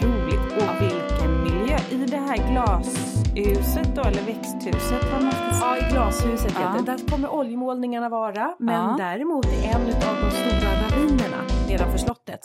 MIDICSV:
0, 0, Header, 1, 6, 480
1, 0, Start_track
1, 0, Key_signature, 0, "minor"
1, 0, Tempo, 588235
1, 16, Time_signature, 4, 2, 24, 8
1, 9868, End_track
2, 0, Start_track
2, 0, Title_t, "String section"
2, 0, Program_c, 0, 48
2, 9, Note_on_c, 0, 60, 88
2, 13, Note_on_c, 0, 67, 77
2, 15, Note_on_c, 0, 71, 97
2, 157, Note_off_c, 0, 60, 0
2, 159, Note_off_c, 0, 67, 0
2, 160, Note_off_c, 0, 71, 0
2, 254, Note_on_c, 0, 60, 72
2, 255, Note_on_c, 0, 67, 63
2, 260, Note_on_c, 0, 71, 82
2, 399, Note_off_c, 0, 60, 0
2, 400, Note_off_c, 0, 67, 0
2, 403, Note_off_c, 0, 71, 0
2, 646, Note_on_c, 0, 60, 63
2, 652, Note_on_c, 0, 67, 63
2, 653, Note_on_c, 0, 71, 81
2, 726, Note_off_c, 0, 60, 0
2, 729, Note_off_c, 0, 67, 0
2, 730, Note_off_c, 0, 71, 0
2, 1213, Note_on_c, 0, 60, 74
2, 1218, Note_on_c, 0, 67, 63
2, 1219, Note_on_c, 0, 71, 74
2, 1359, Note_off_c, 0, 60, 0
2, 1361, Note_off_c, 0, 67, 0
2, 1362, Note_off_c, 0, 71, 0
2, 1935, Note_on_c, 0, 60, 86
2, 1937, Note_on_c, 0, 67, 77
2, 1939, Note_on_c, 0, 71, 98
2, 2080, Note_off_c, 0, 60, 0
2, 2081, Note_off_c, 0, 67, 0
2, 2082, Note_off_c, 0, 71, 0
2, 2331, Note_on_c, 0, 60, 73
2, 2331, Note_on_c, 0, 67, 66
2, 2334, Note_on_c, 0, 71, 86
2, 2409, Note_off_c, 0, 60, 0
2, 2409, Note_off_c, 0, 67, 0
2, 2411, Note_off_c, 0, 71, 0
2, 2812, Note_on_c, 0, 60, 73
2, 2815, Note_on_c, 0, 67, 64
2, 2817, Note_on_c, 0, 71, 75
2, 2884, Note_off_c, 0, 60, 0
2, 2887, Note_off_c, 0, 67, 0
2, 2890, Note_off_c, 0, 71, 0
2, 2894, Note_on_c, 0, 60, 75
2, 2897, Note_on_c, 0, 67, 66
2, 2900, Note_on_c, 0, 71, 78
2, 3039, Note_off_c, 0, 60, 0
2, 3041, Note_off_c, 0, 67, 0
2, 3042, Note_off_c, 0, 71, 0
2, 3291, Note_on_c, 0, 60, 71
2, 3293, Note_on_c, 0, 67, 65
2, 3297, Note_on_c, 0, 71, 80
2, 3369, Note_off_c, 0, 60, 0
2, 3370, Note_off_c, 0, 67, 0
2, 3372, Note_off_c, 0, 71, 0
2, 3857, Note_on_c, 0, 65, 84
2, 3859, Note_on_c, 0, 67, 82
2, 3861, Note_on_c, 0, 71, 101
2, 4001, Note_off_c, 0, 65, 0
2, 4002, Note_off_c, 0, 67, 0
2, 4003, Note_off_c, 0, 71, 0
2, 4096, Note_on_c, 0, 65, 69
2, 4099, Note_on_c, 0, 67, 62
2, 4103, Note_on_c, 0, 71, 77
2, 4241, Note_off_c, 0, 65, 0
2, 4242, Note_off_c, 0, 67, 0
2, 4244, Note_off_c, 0, 71, 0
2, 4495, Note_on_c, 0, 65, 67
2, 4496, Note_on_c, 0, 67, 60
2, 4499, Note_on_c, 0, 71, 78
2, 4571, Note_off_c, 0, 65, 0
2, 4571, Note_off_c, 0, 67, 0
2, 4573, Note_off_c, 0, 71, 0
2, 5055, Note_on_c, 0, 65, 72
2, 5058, Note_on_c, 0, 67, 63
2, 5060, Note_on_c, 0, 71, 81
2, 5200, Note_off_c, 0, 65, 0
2, 5201, Note_off_c, 0, 67, 0
2, 5203, Note_off_c, 0, 71, 0
2, 7697, Note_on_c, 0, 67, 96
2, 7701, Note_on_c, 0, 69, 80
2, 7702, Note_on_c, 0, 72, 105
2, 7841, Note_off_c, 0, 67, 0
2, 7843, Note_off_c, 0, 69, 0
2, 7843, Note_off_c, 0, 72, 0
2, 7938, Note_on_c, 0, 67, 70
2, 7942, Note_on_c, 0, 69, 70
2, 7944, Note_on_c, 0, 72, 87
2, 8081, Note_off_c, 0, 67, 0
2, 8083, Note_off_c, 0, 69, 0
2, 8084, Note_off_c, 0, 72, 0
2, 8419, Note_on_c, 0, 67, 74
2, 8421, Note_on_c, 0, 69, 75
2, 8424, Note_on_c, 0, 72, 82
2, 8562, Note_off_c, 0, 67, 0
2, 8563, Note_off_c, 0, 69, 0
2, 8564, Note_off_c, 0, 72, 0
2, 8897, Note_on_c, 0, 67, 75
2, 8900, Note_on_c, 0, 69, 69
2, 8903, Note_on_c, 0, 72, 86
2, 9041, Note_off_c, 0, 67, 0
2, 9043, Note_off_c, 0, 69, 0
2, 9044, Note_off_c, 0, 72, 0
2, 9616, Note_on_c, 0, 67, 90
2, 9618, Note_on_c, 0, 69, 85
2, 9620, Note_on_c, 0, 72, 105
2, 9761, Note_off_c, 0, 67, 0
2, 9761, Note_off_c, 0, 69, 0
2, 9762, Note_off_c, 0, 72, 0
2, 9868, End_track
3, 0, Start_track
3, 0, Title_t, "Tenor saxophone"
3, 0, Program_c, 1, 66
3, 16, Note_on_c, 1, 60, 88
3, 412, Note_on_c, 1, 64, 108
3, 424, Note_off_c, 1, 60, 0
3, 741, Note_on_c, 1, 62, 91
3, 753, Note_off_c, 1, 64, 0
3, 987, Note_on_c, 1, 60, 77
3, 999, Note_off_c, 1, 62, 0
3, 1462, Note_off_c, 1, 60, 0
3, 3867, Note_on_c, 1, 62, 96
3, 4267, Note_on_c, 1, 65, 108
3, 4279, Note_off_c, 1, 62, 0
3, 4594, Note_on_c, 1, 64, 95
3, 4607, Note_off_c, 1, 65, 0
3, 4823, Note_off_c, 1, 64, 0
3, 4827, Note_on_c, 1, 62, 87
3, 5269, Note_off_c, 1, 62, 0
3, 8184, Note_on_c, 1, 62, 97
3, 8428, Note_on_c, 1, 64, 112
3, 8440, Note_off_c, 1, 62, 0
3, 8657, Note_off_c, 1, 64, 0
3, 8662, Note_on_c, 1, 64, 111
3, 8882, Note_off_c, 1, 64, 0
3, 8906, Note_on_c, 1, 62, 88
3, 9012, Note_off_c, 1, 62, 0
3, 9149, Note_on_c, 1, 60, 74
3, 9512, Note_off_c, 1, 60, 0
3, 9868, End_track
4, 0, Start_track
4, 0, Title_t, "Tine electric piano"
4, 0, Program_c, 2, 4
4, 0, Control_c, 2, 64, 127
4, 14, Note_on_c, 2, 55, 62
4, 17, Note_on_c, 2, 71, 62
4, 18, Note_on_c, 2, 60, 65
4, 22, Note_on_c, 2, 64, 73
4, 28, Control_c, 2, 64, 0
4, 150, Control_c, 2, 64, 127
4, 802, Note_off_c, 2, 55, 0
4, 804, Note_off_c, 2, 60, 0
4, 804, Note_off_c, 2, 71, 0
4, 806, Note_off_c, 2, 64, 0
4, 970, Note_on_c, 2, 55, 71
4, 974, Note_on_c, 2, 71, 68
4, 978, Note_on_c, 2, 60, 63
4, 981, Note_on_c, 2, 64, 77
4, 1760, Note_off_c, 2, 55, 0
4, 1762, Note_off_c, 2, 71, 0
4, 1764, Note_off_c, 2, 60, 0
4, 1766, Note_off_c, 2, 64, 0
4, 1932, Note_on_c, 2, 55, 80
4, 1936, Note_on_c, 2, 59, 76
4, 1939, Note_on_c, 2, 60, 74
4, 1942, Note_on_c, 2, 64, 91
4, 2722, Note_off_c, 2, 55, 0
4, 2723, Note_off_c, 2, 59, 0
4, 2725, Note_off_c, 2, 60, 0
4, 2727, Note_off_c, 2, 64, 0
4, 2891, Note_on_c, 2, 55, 82
4, 2892, Note_on_c, 2, 59, 83
4, 2896, Note_on_c, 2, 60, 78
4, 2899, Note_on_c, 2, 64, 99
4, 3384, Note_on_c, 2, 76, 69
4, 3604, Note_off_c, 2, 76, 0
4, 3619, Note_on_c, 2, 81, 68
4, 3681, Note_off_c, 2, 55, 0
4, 3682, Note_off_c, 2, 59, 0
4, 3683, Note_off_c, 2, 60, 0
4, 3685, Note_off_c, 2, 64, 0
4, 3841, Note_off_c, 2, 81, 0
4, 3855, Note_on_c, 2, 57, 71
4, 3860, Note_on_c, 2, 59, 66
4, 3863, Note_on_c, 2, 62, 60
4, 3864, Note_on_c, 2, 65, 75
4, 3867, Control_c, 2, 64, 0
4, 4029, Control_c, 2, 64, 127
4, 4643, Note_off_c, 2, 57, 0
4, 4646, Note_off_c, 2, 59, 0
4, 4647, Note_off_c, 2, 62, 0
4, 4648, Note_off_c, 2, 65, 0
4, 4817, Note_on_c, 2, 57, 68
4, 4818, Note_on_c, 2, 59, 67
4, 4824, Note_on_c, 2, 62, 60
4, 4827, Note_on_c, 2, 65, 82
4, 5604, Note_off_c, 2, 57, 0
4, 5604, Note_off_c, 2, 59, 0
4, 5607, Note_off_c, 2, 62, 0
4, 5609, Note_off_c, 2, 65, 0
4, 5786, Control_c, 2, 64, 0
4, 7697, Note_on_c, 2, 55, 89
4, 7700, Note_on_c, 2, 59, 74
4, 7704, Note_on_c, 2, 60, 79
4, 7706, Note_on_c, 2, 64, 91
4, 7850, Control_c, 2, 64, 127
4, 7904, Note_off_c, 2, 55, 0
4, 7905, Note_off_c, 2, 59, 0
4, 7907, Note_off_c, 2, 60, 0
4, 7909, Note_off_c, 2, 64, 0
4, 7932, Note_on_c, 2, 55, 91
4, 7939, Note_on_c, 2, 59, 86
4, 7941, Note_on_c, 2, 60, 88
4, 7942, Note_on_c, 2, 64, 110
4, 8721, Note_off_c, 2, 55, 0
4, 8725, Note_off_c, 2, 59, 0
4, 8726, Note_off_c, 2, 60, 0
4, 8726, Note_off_c, 2, 64, 0
4, 9373, Note_on_c, 2, 55, 69
4, 9378, Note_on_c, 2, 59, 69
4, 9380, Note_on_c, 2, 60, 63
4, 9382, Note_on_c, 2, 64, 78
4, 9582, Note_off_c, 2, 55, 0
4, 9585, Note_off_c, 2, 59, 0
4, 9585, Note_off_c, 2, 60, 0
4, 9587, Note_off_c, 2, 64, 0
4, 9613, Note_on_c, 2, 55, 88
4, 9616, Note_on_c, 2, 59, 77
4, 9620, Note_on_c, 2, 60, 83
4, 9621, Note_on_c, 2, 64, 91
4, 9822, Note_off_c, 2, 55, 0
4, 9824, Note_off_c, 2, 59, 0
4, 9825, Note_off_c, 2, 60, 0
4, 9826, Note_off_c, 2, 64, 0
4, 9868, End_track
5, 0, Start_track
5, 0, Title_t, "Analog synth bass"
5, 0, Program_c, 3, 38
5, 16, Note_on_c, 3, 33, 102
5, 185, Note_off_c, 3, 33, 0
5, 256, Note_on_c, 3, 33, 90
5, 367, Note_off_c, 3, 33, 0
5, 498, Note_on_c, 3, 45, 50
5, 560, Note_off_c, 3, 45, 0
5, 653, Note_on_c, 3, 45, 108
5, 712, Note_off_c, 3, 45, 0
5, 896, Note_on_c, 3, 33, 89
5, 954, Note_off_c, 3, 33, 0
5, 980, Note_on_c, 3, 36, 91
5, 1148, Note_off_c, 3, 36, 0
5, 1376, Note_on_c, 3, 33, 88
5, 1434, Note_off_c, 3, 33, 0
5, 1937, Note_on_c, 3, 33, 102
5, 2106, Note_off_c, 3, 33, 0
5, 2178, Note_on_c, 3, 33, 79
5, 2288, Note_off_c, 3, 33, 0
5, 2418, Note_on_c, 3, 45, 49
5, 2480, Note_off_c, 3, 45, 0
5, 2575, Note_on_c, 3, 45, 104
5, 2633, Note_off_c, 3, 45, 0
5, 2813, Note_on_c, 3, 33, 96
5, 2897, Note_on_c, 3, 36, 87
5, 2910, Note_off_c, 3, 33, 0
5, 3066, Note_off_c, 3, 36, 0
5, 3294, Note_on_c, 3, 33, 97
5, 3352, Note_off_c, 3, 33, 0
5, 3859, Note_on_c, 3, 31, 107
5, 4027, Note_off_c, 3, 31, 0
5, 4100, Note_on_c, 3, 31, 95
5, 4209, Note_off_c, 3, 31, 0
5, 4337, Note_on_c, 3, 43, 46
5, 4400, Note_off_c, 3, 43, 0
5, 4495, Note_on_c, 3, 43, 101
5, 4553, Note_off_c, 3, 43, 0
5, 4735, Note_on_c, 3, 33, 98
5, 4793, Note_off_c, 3, 33, 0
5, 4816, Note_on_c, 3, 35, 98
5, 4986, Note_off_c, 3, 35, 0
5, 5216, Note_on_c, 3, 33, 83
5, 5274, Note_off_c, 3, 33, 0
5, 7698, Note_on_c, 3, 33, 112
5, 7867, Note_off_c, 3, 33, 0
5, 8100, Note_on_c, 3, 31, 95
5, 8156, Note_off_c, 3, 31, 0
5, 8339, Note_on_c, 3, 33, 99
5, 8396, Note_off_c, 3, 33, 0
5, 8580, Note_on_c, 3, 36, 91
5, 8636, Note_off_c, 3, 36, 0
5, 8661, Note_on_c, 3, 33, 107
5, 8829, Note_off_c, 3, 33, 0
5, 9058, Note_on_c, 3, 31, 87
5, 9115, Note_off_c, 3, 31, 0
5, 9382, Note_on_c, 3, 33, 99
5, 9490, Note_off_c, 3, 33, 0
5, 9534, Note_on_c, 3, 31, 93
5, 9593, Note_off_c, 3, 31, 0
5, 9620, Note_on_c, 3, 33, 114
5, 9788, Note_off_c, 3, 33, 0
5, 9868, End_track
6, 0, Start_track
6, 0, Title_t, "Drums"
6, 15, Note_on_c, 9, 36, 107
6, 15, Note_on_c, 9, 42, 66
6, 96, Note_off_c, 9, 42, 0
6, 97, Note_off_c, 9, 36, 0
6, 253, Note_on_c, 9, 42, 66
6, 256, Note_on_c, 9, 36, 88
6, 334, Note_off_c, 9, 42, 0
6, 337, Note_off_c, 9, 36, 0
6, 408, Note_on_c, 9, 42, 54
6, 489, Note_off_c, 9, 42, 0
6, 490, Note_on_c, 9, 38, 83
6, 490, Note_on_c, 9, 42, 73
6, 494, Note_on_c, 9, 39, 75
6, 572, Note_off_c, 9, 38, 0
6, 572, Note_off_c, 9, 42, 0
6, 576, Note_off_c, 9, 39, 0
6, 733, Note_on_c, 9, 42, 86
6, 814, Note_off_c, 9, 42, 0
6, 890, Note_on_c, 9, 42, 51
6, 972, Note_off_c, 9, 42, 0
6, 973, Note_on_c, 9, 42, 69
6, 1055, Note_off_c, 9, 42, 0
6, 1212, Note_on_c, 9, 36, 97
6, 1212, Note_on_c, 9, 42, 81
6, 1294, Note_off_c, 9, 36, 0
6, 1294, Note_off_c, 9, 42, 0
6, 1368, Note_on_c, 9, 42, 48
6, 1450, Note_off_c, 9, 42, 0
6, 1454, Note_on_c, 9, 38, 106
6, 1455, Note_on_c, 9, 42, 81
6, 1458, Note_on_c, 9, 39, 82
6, 1536, Note_off_c, 9, 38, 0
6, 1537, Note_off_c, 9, 42, 0
6, 1539, Note_off_c, 9, 39, 0
6, 1694, Note_on_c, 9, 42, 72
6, 1776, Note_off_c, 9, 42, 0
6, 1854, Note_on_c, 9, 42, 46
6, 1932, Note_off_c, 9, 42, 0
6, 1932, Note_on_c, 9, 42, 63
6, 2014, Note_off_c, 9, 42, 0
6, 2175, Note_on_c, 9, 42, 66
6, 2177, Note_on_c, 9, 36, 96
6, 2257, Note_off_c, 9, 42, 0
6, 2259, Note_off_c, 9, 36, 0
6, 2329, Note_on_c, 9, 42, 58
6, 2411, Note_off_c, 9, 42, 0
6, 2412, Note_on_c, 9, 38, 90
6, 2412, Note_on_c, 9, 42, 71
6, 2416, Note_on_c, 9, 39, 70
6, 2494, Note_off_c, 9, 38, 0
6, 2494, Note_off_c, 9, 42, 0
6, 2498, Note_off_c, 9, 39, 0
6, 2651, Note_on_c, 9, 42, 81
6, 2656, Note_on_c, 9, 36, 88
6, 2732, Note_off_c, 9, 42, 0
6, 2738, Note_off_c, 9, 36, 0
6, 2809, Note_on_c, 9, 42, 54
6, 2890, Note_off_c, 9, 42, 0
6, 2895, Note_on_c, 9, 42, 72
6, 2976, Note_off_c, 9, 42, 0
6, 3134, Note_on_c, 9, 36, 100
6, 3136, Note_on_c, 9, 42, 82
6, 3216, Note_off_c, 9, 36, 0
6, 3217, Note_off_c, 9, 42, 0
6, 3294, Note_on_c, 9, 42, 47
6, 3295, Note_on_c, 9, 36, 87
6, 3375, Note_off_c, 9, 42, 0
6, 3377, Note_off_c, 9, 36, 0
6, 3379, Note_on_c, 9, 38, 101
6, 3380, Note_on_c, 9, 42, 76
6, 3382, Note_on_c, 9, 39, 78
6, 3460, Note_off_c, 9, 38, 0
6, 3461, Note_off_c, 9, 42, 0
6, 3464, Note_off_c, 9, 39, 0
6, 3619, Note_on_c, 9, 42, 67
6, 3700, Note_off_c, 9, 42, 0
6, 3779, Note_on_c, 9, 42, 48
6, 3857, Note_off_c, 9, 42, 0
6, 3857, Note_on_c, 9, 42, 65
6, 3858, Note_on_c, 9, 36, 117
6, 3939, Note_off_c, 9, 42, 0
6, 3940, Note_off_c, 9, 36, 0
6, 4097, Note_on_c, 9, 42, 60
6, 4099, Note_on_c, 9, 36, 97
6, 4178, Note_off_c, 9, 42, 0
6, 4181, Note_off_c, 9, 36, 0
6, 4252, Note_on_c, 9, 42, 56
6, 4334, Note_off_c, 9, 42, 0
6, 4338, Note_on_c, 9, 38, 84
6, 4338, Note_on_c, 9, 42, 67
6, 4342, Note_on_c, 9, 39, 72
6, 4419, Note_off_c, 9, 42, 0
6, 4420, Note_off_c, 9, 38, 0
6, 4423, Note_off_c, 9, 39, 0
6, 4575, Note_on_c, 9, 42, 76
6, 4656, Note_off_c, 9, 42, 0
6, 4735, Note_on_c, 9, 42, 52
6, 4817, Note_off_c, 9, 42, 0
6, 4820, Note_on_c, 9, 42, 71
6, 4901, Note_off_c, 9, 42, 0
6, 5056, Note_on_c, 9, 36, 94
6, 5056, Note_on_c, 9, 42, 80
6, 5138, Note_off_c, 9, 36, 0
6, 5138, Note_off_c, 9, 42, 0
6, 5214, Note_on_c, 9, 42, 45
6, 5295, Note_off_c, 9, 42, 0
6, 5299, Note_on_c, 9, 38, 106
6, 5299, Note_on_c, 9, 42, 80
6, 5302, Note_on_c, 9, 39, 87
6, 5380, Note_off_c, 9, 38, 0
6, 5381, Note_off_c, 9, 42, 0
6, 5384, Note_off_c, 9, 39, 0
6, 5537, Note_on_c, 9, 42, 68
6, 5618, Note_off_c, 9, 42, 0
6, 5696, Note_on_c, 9, 42, 49
6, 5778, Note_off_c, 9, 42, 0
6, 5778, Note_on_c, 9, 36, 101
6, 5779, Note_on_c, 9, 38, 84
6, 5859, Note_off_c, 9, 36, 0
6, 5861, Note_off_c, 9, 38, 0
6, 7695, Note_on_c, 9, 42, 69
6, 7695, Note_on_c, 9, 49, 95
6, 7698, Note_on_c, 9, 36, 110
6, 7777, Note_off_c, 9, 42, 0
6, 7777, Note_off_c, 9, 49, 0
6, 7780, Note_off_c, 9, 36, 0
6, 7935, Note_on_c, 9, 42, 67
6, 7938, Note_on_c, 9, 36, 102
6, 8017, Note_off_c, 9, 42, 0
6, 8020, Note_off_c, 9, 36, 0
6, 8089, Note_on_c, 9, 42, 59
6, 8171, Note_off_c, 9, 42, 0
6, 8172, Note_on_c, 9, 38, 94
6, 8172, Note_on_c, 9, 42, 75
6, 8176, Note_on_c, 9, 39, 74
6, 8177, Note_off_c, 9, 39, 0
6, 8177, Note_on_c, 9, 39, 93
6, 8253, Note_off_c, 9, 42, 0
6, 8254, Note_off_c, 9, 38, 0
6, 8259, Note_off_c, 9, 39, 0
6, 8410, Note_on_c, 9, 42, 82
6, 8492, Note_off_c, 9, 42, 0
6, 8568, Note_on_c, 9, 42, 57
6, 8649, Note_off_c, 9, 42, 0
6, 8652, Note_on_c, 9, 42, 76
6, 8733, Note_off_c, 9, 42, 0
6, 8890, Note_on_c, 9, 42, 82
6, 8893, Note_on_c, 9, 36, 99
6, 8971, Note_off_c, 9, 42, 0
6, 8974, Note_off_c, 9, 36, 0
6, 9046, Note_on_c, 9, 42, 48
6, 9128, Note_off_c, 9, 42, 0
6, 9132, Note_on_c, 9, 38, 110
6, 9133, Note_on_c, 9, 42, 82
6, 9135, Note_on_c, 9, 39, 85
6, 9136, Note_off_c, 9, 39, 0
6, 9136, Note_on_c, 9, 39, 84
6, 9213, Note_off_c, 9, 38, 0
6, 9214, Note_off_c, 9, 42, 0
6, 9217, Note_off_c, 9, 39, 0
6, 9373, Note_on_c, 9, 46, 71
6, 9455, Note_off_c, 9, 46, 0
6, 9531, Note_on_c, 9, 42, 49
6, 9612, Note_off_c, 9, 42, 0
6, 9612, Note_on_c, 9, 42, 68
6, 9693, Note_off_c, 9, 42, 0
6, 9868, End_track
0, 0, End_of_file